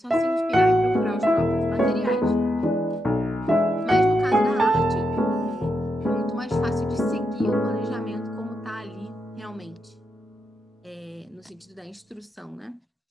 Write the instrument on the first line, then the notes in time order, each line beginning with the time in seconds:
grand piano
0.11 E4 E5
0.53 A1 F#4 F#5
0.95 G#3 A3 B3 C#4
1.23 E4 E5
1.37 E1
1.79 G#3 A3 B3 C#4 C#5
1.84 C#4
2.07 B3 B4
2.22 E2 G#3
2.63 E3 G#3 D4
3.05 B1
3.48 E3 G#3 D4 E4 E5
3.89 A1 F#4 F#5
4.31 G#3 A3 B3 C#4 G#4 G#5
4.60 A4 A5
4.74 E1
5.17 G#3 A3 B3 C#4
5.61 E1
6.05 G#3 A3 B3 C#4
6.51 E1
6.98 G#3 A3 B3 C#4
7.40 A2
7.45 G#3 B3
7.52 C#4